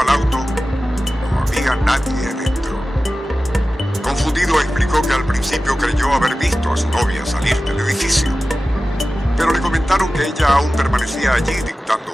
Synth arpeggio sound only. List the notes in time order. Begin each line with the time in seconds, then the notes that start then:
0.08 G3
0.33 C4
0.48 G3
0.73 C4
0.98 G3
1.22 C4
1.32 G3
1.57 C4
1.81 G3
2.06 C4
2.21 G3
2.46 C4
2.71 G3
2.96 C4
3.05 G3
3.30 C4
3.55 G3
3.80 D4
3.95 G3
4.20 D4
4.45 G3
4.69 D4
4.79 G3
5.04 D4
5.28 G3
5.53 D4
5.69 G3
5.93 D4
6.18 G3
6.43 D4
6.52 G3
6.77 D4
7.02 G3
7.27 D4
7.42 G3
7.67 D4
7.92 G3
8.16 D4
8.26 G3
8.51 D4
8.76 G3
9.00 D4
9.16 G3
9.40 D4
9.65 G3
9.90 D4
9.99 G3
10.24 D4
10.49 G3
10.74 D4
10.89 G3
11.14 D4
11.23 G3
11.39 A#3
11.63 A#3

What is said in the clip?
al auto, no había nadie dentro. Confundido explicó que al principio creyó haber visto a su novia salir del edificio, pero le comentaron que ella aún permanecía allí dictando